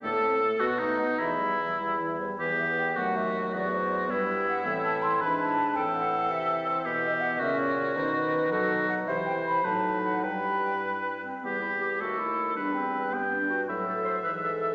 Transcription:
<<
  \new Staff \with { instrumentName = "Flute" } { \time 6/8 \key e \minor \tempo 4. = 107 a''4. fis''8 dis''4 | e''2~ e''8 c''8 | b'8 e''8 g''8 fis''8 e''4 | d''8 c''4 b'4 fis''8 |
e''8 a''8 c'''8 b''8 a''4 | g''8 fis''4 e''4 c''8 | b'8 dis''8 fis''8 e''8 cis''4 | c''8 b'4 a'4 fis''8 |
e''8 g''8 b''8 a''4 fis''8 | g''2~ g''8 r8 | b'4. a'4. | b'2.~ |
b'4. b'4. | }
  \new Staff \with { instrumentName = "Oboe" } { \time 6/8 \key e \minor a'4. fis'8 dis'4 | e'2~ e'8 r8 | g'4. fis'4. | fis'4. e'4.~ |
e'4. b'4. | a'2. | g'4. fis'4.~ | fis'4. fis'4. |
c''4. b'4. | b'2~ b'8 r8 | g'4. a'4. | b'4. g''4. |
e''2. | }
  \new Staff \with { instrumentName = "Clarinet" } { \time 6/8 \key e \minor a'4. fis'8 dis'4 | e'2~ e'8 r8 | b4. a4. | b4. b4. |
c'4. d'4. | c'2. | b4. cis'4. | dis'4. dis'4. |
e'4. dis'4. | e'2~ e'8 c'8 | b8 e'8 g'8 fis'8 e'4 | d'8 c'4 b8 d'8 fis'8 |
e'8 a'8 c''8 b'8 a'4 | }
  \new Staff \with { instrumentName = "French horn" } { \clef bass \time 6/8 \key e \minor a8 c'8 a8 b8 a8 b8 | e8 g8 e8 g8 e8 g8 | e4. fis4.~ | fis4. g4. |
e4. e4. | e2.~ | e4. cis4. | dis4. fis4. |
e4. fis4. | g2~ g8 r8 | g4. a4. | g2. |
fis4. e4. | }
  \new Staff \with { instrumentName = "Bassoon" } { \clef bass \time 6/8 \key e \minor a,4. b,4. | e,4. e,4. | e,4. dis,4. | e,4. g,4. |
a,4. gis,4. | a,4. c4. | b,4. ais,4. | b,2. |
c4. a,4. | g,2~ g,8 r8 | e,4. dis,4. | e,4. g,4. |
a,4. gis,4. | }
>>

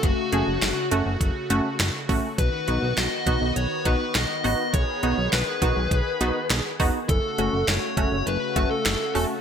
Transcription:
<<
  \new Staff \with { instrumentName = "Lead electric guitar" } { \time 4/4 \key fis \dorian \tempo 4 = 102 fis'4. r2 r8 | b'4 dis''4 cis''8 b'8 dis''8 dis''8 | cis''4 b'2 r4 | a'4 cis''4 b'8. a'8. a'8 | }
  \new Staff \with { instrumentName = "Analog polysynth" } { \time 4/4 \key fis \dorian r8 <a cis' gis'>8 r8 <a cis' fis'>8 r8 <a cis' fis'>8 r8 <a cis' fis'>8 | r8 <b dis' fis'>8 r8 <b dis' fis'>8 r8 <b dis' fis'>8 r8 <b dis' fis'>8 | r8 <b dis' fis'>8 r8 <b dis' fis'>8 r8 <b dis' fis'>8 r8 <b dis' fis'>8 | r8 <a cis' fis'>8 r8 <a cis' fis'>8 r8 <a cis' fis'>8 r8 <a cis' fis'>8 | }
  \new Staff \with { instrumentName = "Analog synth pad" } { \time 4/4 \key fis \dorian << { fis'1 | fis'1 | gis'1 | fis'1 | } \\ { <cis a>1 | <dis b>1~ | <dis b>1 | <cis a>1 | } >> }
  \new Staff \with { instrumentName = "Analog synth bass" } { \clef bass \time 4/4 \key fis \dorian fis,,16 r16 fis,,16 fis,,16 fis,,16 r16 fis,,16 fis,,16 fis,,16 r16 fis,,16 r16 fis,,16 r16 a,,16 r16 | b,,16 r16 b,,16 b,,16 b,,16 r16 b,,16 b,,16 b,,16 r16 b,,16 r16 b,,16 r16 a,,16 r16 | b,,16 r16 b,,16 b,,16 b,,16 r16 b,,16 b,,16 b,,16 r16 b,,16 r16 b,,16 r16 e,,16 r16 | fis,,16 r16 fis,,16 fis,,16 fis,,16 r16 fis,,16 fis,,16 fis,,16 r16 fis,,16 r16 fis,,16 r16 e,,16 r16 | }
  \new DrumStaff \with { instrumentName = "Drums" } \drummode { \time 4/4 <hh bd>8 hh8 <hc hh sn>8 hh8 <hh bd>8 hh8 <hc hh sn>8 <hho bd>8 | <hh bd>8 hh8 <hc hh sn>8 <hh bd>8 hh8 <hh bd>8 <hc hh sn>8 hho8 | <hh bd>8 hh8 <hc hh sn>8 <hh bd>8 <hh bd>8 hh8 <hc hh sn>8 <hho bd>8 | <hh bd>8 hh8 <hc hh sn>8 <hh bd>8 hh8 <hh bd>8 <hc hh sn>8 hho8 | }
>>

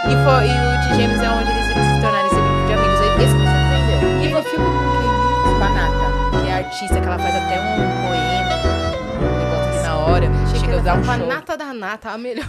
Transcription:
<<
  \new Staff \with { instrumentName = "Violin" } { \time 4/4 \key fis \phrygian \tempo 4 = 105 gis''1 | ais''1 | b''2. e''8 fis''8 | \key e \minor r8 g''8 fis''8. g''16 fis''8. e''8. c''8 |
d''4. r2 r8 | }
  \new Staff \with { instrumentName = "Bandoneon" } { \time 4/4 \key fis \phrygian eis''8. fis''8. gis''8 eis''8 gis''4 cis''8~ | cis''8. d''8. e''8 fis''8 e''4 cis''16 b'16~ | b'2. r4 | \key e \minor r1 |
r1 | }
  \new Staff \with { instrumentName = "Bandoneon" } { \time 4/4 \key fis \phrygian <eis b cis'>4. <b cis' eis'>4. <b cis' eis'>8 r8 | <ais e' fis'>4. <ais e' fis'>4. <ais e' fis'>8 r8 | <cis' b'>4. <cis' b'>4. <cis' d' b'>8 r8 | \key e \minor <g e' fis'>4. <g e' fis'>4. <g e' fis'>8 r8 |
<b d' fis'>4. <b d' fis'>4. <b d' fis'>8 r8 | }
  \new Staff \with { instrumentName = "Upright piano" } { \clef bass \time 4/4 \key fis \phrygian <cis, cis eis b cis' gis'>4. <gis,, gis, eis b cis' gis'>4. <cis, cis eis b cis' gis'>8 r8 | <fis, cis e fis ais fis'>4. <cis, cis e ais cis' fis'>4. <fis, e fis ais cis' fis'>8 r8 | <b,, b, d b cis' fis'>4. <fis,, fis, d b cis' fis'>4. <b,, b, d b cis' fis'>8 r8 | \key e \minor <e, e g b fis'>4. <b,, b, e g b fis'>4. <e, e g b fis'>8 r32 gis,,32 a,,32 ais,,32 |
<b,, b, d fis b fis'>4. <fis,, fis, d fis b fis'>4. <b,, b, d fis b fis'>8 r8 | }
  \new Staff \with { instrumentName = "Upright bass" } { \clef bass \time 4/4 \key fis \phrygian cis,4~ cis,16. r32 gis,,4~ gis,,16. r32 cis,16. r8 r32 | fis,,4~ fis,,16. r32 cis,4~ cis,16. r32 fis,,16. r8 r32 | b,,4~ b,,16. r32 fis,,4~ fis,,16. r32 b,,16. r8 r32 | \key e \minor e,4~ e,16. r32 b,,4~ b,,16. r32 e,16. r16 gis,,32 a,,32 ais,,32 |
b,,4~ b,,16. r32 fis,,4~ fis,,16. r32 b,,16. r8 r32 | }
>>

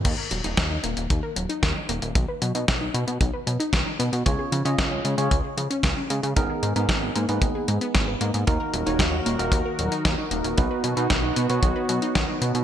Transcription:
<<
  \new Staff \with { instrumentName = "Tine electric piano" } { \time 4/4 \key ees \minor \tempo 4 = 114 r1 | r1 | <des' f' aes' des''>8. <des' f' aes' ees''>4 <des' f' aes' des''>16 r2 | <ces' ees' aes' bes'>8. <ces' ees' aes' bes'>4 <ces' ees' aes' ces''>2~ <ces' ees' aes' ces''>16 |
<bes ees' ges' bes'>8. <bes ees' ges' des''>4 <bes ees' ges' bes'>16 r2 | <b dis' fis' b'>8. <b dis' fis' b'>4 <b dis' fis' des''>2~ <b dis' fis' des''>16 | }
  \new Staff \with { instrumentName = "Analog synth pad" } { \time 4/4 \key ees \minor r1 | r1 | r1 | r1 |
<ees ees' ges' bes'>1 | <b fis'>1 | }
  \new Staff \with { instrumentName = "Synth arpeggio sound" } { \time 4/4 \key ees \minor ees16 bes'16 ges16 ees'16 ees16 ees'16 bes16 bes16 ees16 bes'16 ges16 ees'16 ees16 ees'16 bes16 bes16 | dis16 b'16 fis16 dis'16 dis16 dis'16 b16 b16 dis16 b'16 fis16 dis'16 dis16 dis'16 b16 b16 | des16 aes'16 f16 des'16 des16 des'16 aes16 aes16 des16 aes'16 f16 des'16 des16 des'16 aes16 aes16 | ees16 aes'16 aes16 ces'16 ees16 ces'16 bes16 bes16 ees16 aes'16 aes16 ces'16 ees16 ces'16 bes16 bes16 |
ees16 bes'16 ges16 ees'16 ees16 ees'16 bes16 bes16 ees16 bes'16 ges16 ees'16 ees16 ees'16 bes16 bes16 | dis16 b'16 fis16 dis'16 dis16 dis'16 b16 b16 dis16 b'16 fis16 dis'16 dis16 dis'16 b16 b16 | }
  \new Staff \with { instrumentName = "Analog synth bass" } { \clef bass \time 4/4 \key ees \minor ees,16 r16 ees,,16 ees,,16 ees,8 ees,,16 ees,,16 ees,16 r16 ees,,16 r16 ees,16 r16 ees,,16 ees,,16 | b,,16 r16 b,16 b,16 b,,8 b,16 b,16 b,,16 r16 b,16 r16 b,,16 r16 b,16 b,16 | des,16 r16 des16 des16 des,8 des16 des16 des,16 r16 des16 r16 des,16 r16 des16 des16 | aes,,16 r16 aes,16 aes,16 aes,,8 aes,16 aes,16 aes,,16 r16 aes,16 r16 aes,,8 aes,16 aes,16 |
ees,16 r16 ees,,16 ees,,16 ees,8 ees,,16 ees,,16 ees,16 r16 ees,,16 r16 ees,16 r16 ees,,16 ees,,16 | b,,16 r16 b,16 b,16 b,,8 b,16 b,16 b,,16 r16 b,16 r16 b,,16 r16 b,16 b,16 | }
  \new DrumStaff \with { instrumentName = "Drums" } \drummode { \time 4/4 <cymc hh bd>8 hh16 hh16 <hh bd sn>8 hh16 hh16 <hh bd>8 hh16 hh16 <hh bd sn>8 hh16 hh16 | <hh bd>8 hh16 hh16 <hh bd sn>8 hh16 hh16 <hh bd>8 hh16 hh16 <hh bd sn>8 hh16 hh16 | <hh bd>8 hh16 hh16 <hh bd sn>8 hh16 hh16 <hh bd>8 hh16 hh16 <hh bd sn>8 hh16 hh16 | <hh bd>8 hh16 hh16 <hh bd sn>8 hh16 hh16 <hh bd>8 hh16 hh16 <hh bd sn>8 hh16 hh16 |
<hh bd>8 hh16 hh16 <hh bd sn>8 hh16 hh16 <hh bd>8 hh16 hh16 <hh bd sn>8 hh16 hh16 | <hh bd>8 hh16 hh16 <hh bd sn>8 hh16 hh16 <hh bd>8 hh16 hh16 <hh bd sn>8 hh16 hh16 | }
>>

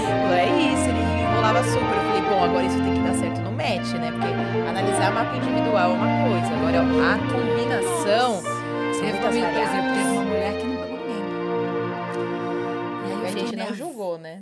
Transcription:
<<
  \new Staff \with { instrumentName = "Violin section" } { \time 2/4 \key bes \major \tempo 4 = 98 ees''4 f''4 | d''4 g''4 | f''4.~ f''16 r16 | f''16 d''16 f''16 d''16 f''16 d''16 f''16 d''16 |
ees''16 f''16 ees''16 f''16 ees''16 f''16 ees''16 f''16 | f''4 ees''4 | d''4.~ d''16 r16 | r4 g''16 f''16 a''8 |
g''8 f''8 ees''4 | bes'2~ | bes'2 | }
  \new Staff \with { instrumentName = "Violin section" } { \time 2/4 \key bes \major g'8 f'16 d'16 ees'4 | f'8 c''16 bes'16 a'8. g'16 | a'4 r4 | r4 g'16 f'16 a'8 |
g'16 ees'16 f'8 ees'4 | d'8 f'16 g'16 a'16 c''16 bes'16 c''16 | bes'4. r8 | <d' bes'>4 <d' bes'>4 |
<c' bes'>4 <c' a'>8 r8 | <f' bes'>2~ | <f' bes'>2 | }
  \new Staff \with { instrumentName = "Viola section" } { \time 2/4 \key bes \major c'2 | d'4 ees'4 | c'4. r8 | bes2 |
d'4 c'8 bes8~ | bes4 c'4 | d'4 ees'16 d'16 f'8 | d''8 c''8 bes'4 |
c''4 a'8 r8 | <f d'>2~ | <f d'>2 | }
  \new Staff \with { instrumentName = "Cello section" } { \clef bass \time 2/4 \key bes \major bes,4 f,4 | bes,4 ees,4 | f,4 a,4 | bes,2~ |
bes,2 | bes,4 f,4 | bes,4. r8 | bes,4 d,4 |
ees,4 f,8 r8 | bes,2~ | bes,2 | }
  \new Staff \with { instrumentName = "Double bass section" } { \clef bass \time 2/4 \key bes \major bes,,4 f,,4 | bes,,4 ees,4 | f,,4 a,,4 | bes,,2~ |
bes,,2 | bes,,4 f,,4 | bes,,4. r8 | r2 |
r2 | r2 | r2 | }
>>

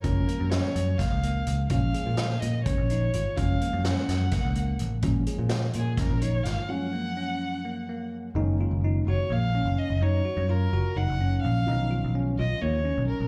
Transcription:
<<
  \new Staff \with { instrumentName = "Violin" } { \time 7/8 \key fis \major \tempo 4 = 126 ais'4 cis''4 eis''4 r8 | eis''4. dis''8 cis''4. | eis''4 fis''2 r8 | r4. gis'8 ais'8 cis''8 eis''8 |
fis''2. r8 | r4. cis''8 eis''4 dis''8 | cis''4 ais'4 fis''4 eis''8~ | eis''4 r8 dis''8 cis''4 ais'8 | }
  \new Staff \with { instrumentName = "Tine electric piano" } { \time 7/8 \key fis \major cis'8 ais8 cis'4 ais8 ais4 | cis'8 gis'8 eis'8 eis'8 cis'8 dis'8 eis'8 | cis'8 ais8 cis'4 ais8 ais4 | cis'8 gis'8 eis'8 eis'8 cis'8 dis'8 eis'8 |
cis'8 ais8 cis'4 ais8 ais4 | dis'8 eis'8 dis'8 fis'8 ais8 cis'4 | dis'8 fis'8 eis'8 fis'8 dis'8 cis'4 | dis'8 eis'8 cis'8 eis'8 ais8 cis'4 | }
  \new Staff \with { instrumentName = "Grand piano" } { \clef bass \time 7/8 \key fis \major <eis gis ais cis'>2.~ <eis gis ais cis'>8 | <eis gis ais cis'>2.~ <eis gis ais cis'>8 | <eis gis ais cis'>2.~ <eis gis ais cis'>8 | <eis gis ais cis'>2.~ <eis gis ais cis'>8 |
<fis, eis gis ais cis'>2.~ <fis, eis gis ais cis'>8 | <dis gis ais cis'>2.~ <dis gis ais cis'>8~ | <dis gis ais cis'>2.~ <dis gis ais cis'>8 | <dis eis b cis'>2.~ <dis eis b cis'>8 | }
  \new Staff \with { instrumentName = "Picked electric bass" } { \clef bass \time 7/8 \key fis \major fis,,8 r16 fis,8 r16 fis,8 r16 cis,8. cis,8 | ais,,8 r16 ais,8. ais,8 r16 ais,,8. gis,,16 r16 | fis,,8 r16 fis,8 r16 fis,8 r16 cis,8. a,,8 | ais,,8 r16 ais,8. ais,8 r16 ais,,8. gis,,16 r16 |
r2. r8 | fis,,8. fis,,8. fis,,16 r16 ais,,8. fis,,16 r16 fis,,16 | fis,8 r16 fis,8. fis,,16 r16 fis,,16 fis,,8. ais,,8 | b,,8. b,,8. b,,16 r16 dis,8. b,,16 r16 b,,16 | }
  \new DrumStaff \with { instrumentName = "Drums" } \drummode { \time 7/8 <hh bd>8 hh8 <hh sn>8 hh8 <hh bd sn>8 hh8 hh8 | <hh bd>8 hh8 <hh sn>8 hh8 <hh bd>8 hh8 hh8 | <hh bd>8 hh8 <hh sn>8 <hh sn>8 <hh bd sn>8 hh8 hh8 | <hh bd>8 hh8 <hh sn>8 hh8 <hh bd sn>8 hh8 <hh sn>8 |
r4 r4 r4. | r4 r4 r4. | r4 r4 r4. | r4 r4 r4. | }
>>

